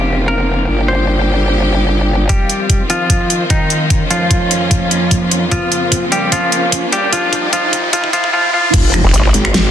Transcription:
Already playing: F1 C#3 F3 A#3 F4 G4
0.28 A#4
0.68 G1 C#3 G3 G4
0.88 C5
2.29 D#3 F3 G3 C4 F4 G4, kick, closed hi-hat, riser
2.49 closed hi-hat
2.70 kick, closed hi-hat
2.90 F3 F4, closed hi-hat
3.10 kick, closed hi-hat
3.30 closed hi-hat
3.50 D#3 D#4, kick, closed hi-hat
3.70 closed hi-hat
3.90 F2 C#4, kick, closed hi-hat
4.11 F3 F4, closed hi-hat
4.31 kick, closed hi-hat
4.51 closed hi-hat
4.71 kick, closed hi-hat
4.91 closed hi-hat
5.11 kick, closed hi-hat
5.31 closed hi-hat
5.51 C#3 F3 A#3 F4, kick, closed hi-hat
5.72 closed hi-hat
5.92 kick, closed hi-hat
6.12 G3 G4, closed hi-hat
6.32 F3 F4, kick, closed hi-hat
6.52 closed hi-hat
6.72 kick, closed hi-hat
6.92 G3 G4, closed hi-hat
7.12 F3 G3 F4 G4, kick, closed hi-hat
7.33 kick, closed hi-hat
7.53 F3 F4, kick, closed hi-hat
7.73 kick, closed hi-hat
7.93 F3 F4, kick, closed hi-hat
8.04 kick
8.13 F3 F4, kick, closed hi-hat
8.24 kick
8.33 F3 F4
8.53 F3 F4
8.74 F1 F3 G#3 C4 G4, kick, closed hi-hat, crash, impact
8.94 finger snap, closed hi-hat
9.04 F1
9.14 G#1, closed hi-hat
9.34 G#1, closed hi-hat
9.45 finger snap
9.54 snare, closed hi-hat

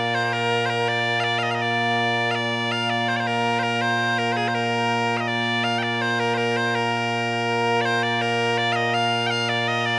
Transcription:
Already playing: A#2 A#3 D5
0.15 C5
0.24 C5
0.33 A#4
0.66 C5
0.70 A#4
0.88 D5
1.20 D5 F5
1.39 F5
1.43 D#5
1.51 D#5 F5
1.62 D5
2.31 F5
2.35 D5
2.72 F5
2.90 D5
3.08 C5
3.16 C5 D5
3.27 A#4
3.59 A#4 C5
3.81 C5
4.18 A#4
4.32 C5
4.37 G#4
4.48 C5
4.55 A#4
5.17 D#5 F5
5.28 D5
5.64 F5
5.79 G5
5.83 D5
6.01 C5
6.20 A#4
6.34 A#4 C5
6.57 C5
6.75 A#4
7.81 D5
7.85 C5
8.03 D5
8.21 A#4
8.58 D5
8.72 D#5 F5
8.94 F5
9.27 F5 G5
9.49 D5
9.68 D#5
9.86 D5

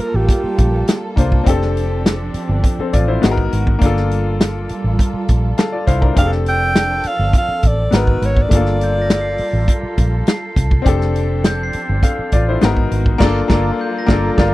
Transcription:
Already playing: G3 A#3 D4 F4 A4
0.01 A#4
0.14 A1 G4
0.29 kick, closed hi-hat
0.44 muted fingered electric bass stroke
0.58 A#1, kick, closed hi-hat
0.88 snare, closed hi-hat
1.16 C2 A#3 D4 F4 C5, kick, closed hi-hat
1.32 kick
1.44 F1 F3 C4 D4 G4, kick, closed hi-hat
1.49 A4
1.62 snare
1.77 closed hi-hat
2.06 snare, closed hi-hat
2.34 muted fingered electric bass stroke, closed hi-hat
2.49 G1
2.64 kick, closed hi-hat
2.79 C4 A4, muted fingered electric bass stroke
2.93 A1 F4 D5, kick, closed hi-hat
3.08 E4 C5
3.22 G#1 G#3 B3 D#4 F#4 G#4, snare, closed hi-hat
3.31 A#4
3.38 kick
3.53 G#1, closed hi-hat
3.67 kick
3.79 G1 G3 A#3 D4 F4 A4, kick, closed hi-hat
3.84 F4 A4
3.97 snare
4.11 closed hi-hat
4.41 snare, closed hi-hat
4.69 muted fingered electric bass stroke, closed hi-hat
4.84 A1
4.99 kick, closed hi-hat
5.14 muted fingered electric bass stroke
5.28 A#1, kick, closed hi-hat
5.58 A4 F5 A5, snare, closed hi-hat
5.72 F4 D5
5.87 C2 E4 C5 F5, kick, closed hi-hat
6.02 D4 A#4, kick
6.14 F1 F3 C4 D4 G4 A4, kick, closed hi-hat
6.19 G#4 F5
6.26 A4
6.32 snare
6.46 G5 E6, closed hi-hat
6.76 snare, closed hi-hat
7.04 muted fingered electric bass stroke, closed hi-hat
7.08 F5
7.19 G1
7.33 kick, closed hi-hat
7.38 F5
7.49 muted fingered electric bass stroke
7.63 A1, kick, closed hi-hat
7.67 D5
7.91 G#1 G#3 B3 D#4 F#4 A#4, snare, closed hi-hat
7.97 B4
8.07 kick
8.22 G#1, closed hi-hat
8.26 C#5
8.37 kick
8.42 D5
8.49 G1 G3 A3 D4 F4 A4, kick, closed hi-hat
8.53 A#3 F4 A4
8.66 snare
8.81 G6, closed hi-hat
9.02 A#6
9.10 snare, closed hi-hat
9.21 C7
9.38 muted fingered electric bass stroke, open hi-hat
9.53 A1
9.68 kick, closed hi-hat
9.83 muted fingered electric bass stroke
9.98 A#1, kick, closed hi-hat
10.27 C7, snare, closed hi-hat
10.56 C2, kick, closed hi-hat
10.71 kick
10.82 F3 C4 D4, kick
10.86 F1 G4 A4, closed hi-hat
11.01 snare
11.16 closed hi-hat
11.44 G6, snare, closed hi-hat
11.63 C7
11.73 muted fingered electric bass stroke, closed hi-hat
11.89 G1
12.03 A4 F5, kick, closed hi-hat
12.19 muted fingered electric bass stroke
12.32 A1 F4 D5, kick, closed hi-hat
12.49 E4 C5
12.61 G#1 G#3 B3 D#4 F#4 A#4, snare, closed hi-hat
12.77 kick
12.92 G#1, closed hi-hat
13.06 kick
13.18 G1 G3 A#3 D4 F4 A4 A#4 D5, kick, snare, crash
13.23 F4 A4
13.48 G1 A#3 D4 A#4 D5, kick, snare
13.52 F4 A4
13.81 G6
13.99 A#6
14.06 G1 A#3 D4 F4 A#4 D5, kick, snare
14.12 A4
14.38 G1 F4 A#4 D5, kick, snare

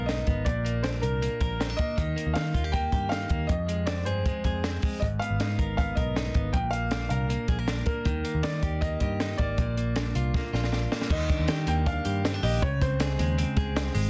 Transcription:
Already playing: B1 G#2 B3 A#4
0.06 D#4 D#5, snare, closed hi-hat
0.27 G#1 B3, kick, closed hi-hat
0.45 A#1 A#2 D5, kick, closed hi-hat
0.65 A#3, closed hi-hat
0.83 D4 C5, snare, closed hi-hat
1.01 C2 A#4, closed hi-hat
1.22 A#3, closed hi-hat
1.41 A#1 A#4, kick, closed hi-hat
1.60 C4, snare, closed hi-hat
1.70 D4
1.77 A#3 D#5, kick, closed hi-hat
1.97 D#2 D#3, kick, closed hi-hat
2.16 A#3, closed hi-hat
2.26 D#2
2.34 D#3 D#4 F5, snare, closed hi-hat
2.54 D#2 F4, kick, closed hi-hat
2.64 G4
2.72 A#3 G5, kick, closed hi-hat
2.92 G2 G4, kick, closed hi-hat
3.09 D#4 F5, snare, closed hi-hat
3.29 D#2 A#3, kick, closed hi-hat
3.47 F2 D#5, kick, closed hi-hat
3.68 G#3, closed hi-hat
3.86 C4 D5, snare, closed hi-hat
4.05 G2 G#4 C5, closed hi-hat
4.26 G#3, kick, closed hi-hat
4.44 F2 G#4, kick, closed hi-hat
4.64 C4, snare, closed hi-hat
4.82 G#3, kick, open hi-hat
5.00 G#1 G#2 D#5, kick, closed hi-hat
5.19 B3 F5, closed hi-hat
5.30 G#1
5.40 G#2 D#4, snare, closed hi-hat
5.59 G#1 A#4, kick, closed hi-hat
5.77 B3 F5, kick, closed hi-hat
5.95 B1 A#4 D#5, kick, closed hi-hat
6.16 D#4, snare, closed hi-hat
6.34 G#1 B3, kick, closed hi-hat
6.53 A#1 A#2 G5, kick, closed hi-hat
6.71 A#3 F5, closed hi-hat
6.91 D4, snare, closed hi-hat
7.09 C2 A#4 F5, closed hi-hat
7.30 A#3, closed hi-hat
7.48 A#1 G#4, kick, closed hi-hat
7.59 A#4
7.68 D4, snare, closed hi-hat
7.86 A#3 A#4, kick, closed hi-hat
8.05 D#2 D#3, kick, closed hi-hat
8.25 A#3, closed hi-hat
8.35 D#2
8.43 D#3 D#4 D5, snare, closed hi-hat
8.63 D#2 G4, kick, closed hi-hat
8.81 A#3 D#5, kick, closed hi-hat
9.00 G2 G4 D#5, kick, closed hi-hat
9.20 D#4, snare, closed hi-hat
9.38 G#1 A#3 D5, kick, closed hi-hat
9.58 A#1 A#2, kick, closed hi-hat
9.77 A#3, closed hi-hat
9.96 D4, snare, closed hi-hat
10.15 C2 F4, closed hi-hat
10.34 A#3, kick, snare
10.53 A#1 F4, snare
10.64 snare
10.72 D4, snare
10.92 A#3, snare
11.01 snare
11.10 D#2 D#3 D#5, kick, crash
11.30 D4, kick, closed hi-hat
11.39 D#2
11.48 D#3 G4, snare, closed hi-hat
11.67 D#2 A#3 G5, closed hi-hat
11.86 D4 F5, kick, closed hi-hat
12.05 G2 G4, closed hi-hat
12.24 C4, snare, closed hi-hat
12.34 D4
12.43 A#1 G4 D#5, open hi-hat
12.62 C#2 C#3 C#5, kick, closed hi-hat
12.81 C4 C5, kick, closed hi-hat
13.00 G#4, snare, closed hi-hat
13.19 D#2 G#3, closed hi-hat
13.38 C4, closed hi-hat
13.57 C#2 G#4, kick, closed hi-hat
13.76 C4, snare, closed hi-hat
13.95 G#1 G#3, open hi-hat

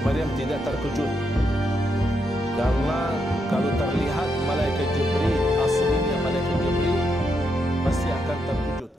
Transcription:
Already playing: G1 G2 G3 A#3 F4 G4 G5
0.05 C4 A4 C5, taiko
0.48 A#3 A#4
0.72 taiko
0.92 F4 G4 F5
1.34 D4 D5, taiko
1.79 F4
1.99 A#3 A#4, taiko
2.21 A#3 G4 A#4
2.64 C4 A4 C5, taiko
3.06 A#3 A#4
3.30 taiko low-mid
3.51 F4 G4 F5, taiko high
3.73 taiko low
3.94 F1 F2 G3 F4 G4 C5 G5 A5, taiko
4.38 A4
4.60 taiko
4.79 A4 D5 A5
5.23 A4 C5 A5, taiko
5.89 taiko
6.11 F4 A4 F5
6.55 F4 F5, taiko
7.20 D4 D5, taiko
7.41 C4 C5
7.85 A#3 F4 A#4, taiko
8.31 A3 A4
8.52 taiko

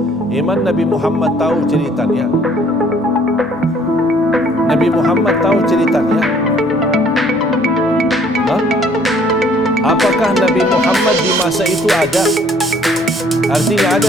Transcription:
Already playing: A2 E3 G#3 B3
0.08 D4, claves
0.21 G#4
0.44 claves
0.56 B4, clap
0.68 G#4
0.79 E6, claves
0.92 G#4
1.03 G#4
1.15 G#5, claves
1.27 G#5
1.39 G#4
1.50 B4, clap, claves
1.62 B4
1.74 E3 B3 E4 E6
1.86 B4, claves
2.10 G#4
2.21 claves
2.33 E3 B3 E4
2.45 B4, clap
2.57 G#4, claves
2.68 E6
2.80 G#4
2.92 G#4, claves
3.04 G#5
3.16 G#5
3.28 G#4, claves
3.39 B4, clap
3.51 B4
3.63 E3 B3 E4 E6, claves
3.75 B4
3.86 A3 C4 E4
3.99 A4
4.10 claves
4.34 B4, clap
4.46 A4, claves
4.57 E4 B5
4.69 A4
4.81 A4, claves
4.93 E5
5.05 E5
5.17 A4, claves
5.28 E4 B4, clap
5.40 B4
5.52 A3 E4 A4 B5, claves
5.64 B4
5.88 A4, claves
6.11 A3 E4 A4
6.23 D4 B4, clap, claves
6.35 A4
6.46 B5
6.58 A4, claves
6.70 A4
6.82 E5
6.93 A3 E4 A4 E5, claves
7.06 A4
7.17 B4, clap
7.29 B4, claves
7.41 B5
7.53 B4
7.64 E4, claves
7.76 A4
8.00 claves
8.12 B4, clap
8.24 A4
8.35 G#4 B5, claves
8.47 A4
8.59 A4
8.71 E5, claves
8.82 E5
8.95 A4
9.06 A4 B4, clap, claves
9.18 B4
9.30 A3 E4 A4 B5
9.42 B4, claves
9.66 A4
9.77 claves
9.89 A3 E4 A4
10.01 B4, clap
10.13 A4, claves
10.24 B5
10.36 A4
10.48 A4, reverse cymbal, claves
10.60 E5
10.71 E5
10.84 E5, claves
10.95 A4, clap
11.07 C5
11.19 A3 E4 A4 B4, claves
11.31 C6
11.42 A2 B2 E3 G#3 E4, closed hi-hat, riser
11.54 G#4, closed hi-hat
11.66 open hi-hat, claves
11.78 closed hi-hat
11.90 B4, clap, closed hi-hat
12.02 G#4, closed hi-hat, claves
12.13 E4 E6, open hi-hat
12.25 G#4, open hi-hat
12.37 G#4, closed hi-hat, claves
12.49 G#5, closed hi-hat
12.60 G#5, open hi-hat
12.73 G#4, closed hi-hat, claves
12.84 E4 B4, clap, closed hi-hat
12.96 B4, closed hi-hat
13.08 E3 B3 E4 E6, open hi-hat, claves
13.20 B4, closed hi-hat
13.31 closed hi-hat
13.43 G#4, closed hi-hat, claves
13.55 open hi-hat
13.67 E3 B3 E4, closed hi-hat
13.79 D4 B4, clap, closed hi-hat, claves
13.91 G#4, closed hi-hat
14.02 E6, open hi-hat

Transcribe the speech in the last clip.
Iman Nabi Muhammad tahu ceritanya? Nabi Muhammad tahu ceritanya? Hah? Apakah Nabi Muhammad di masa itu ada? Artinya ada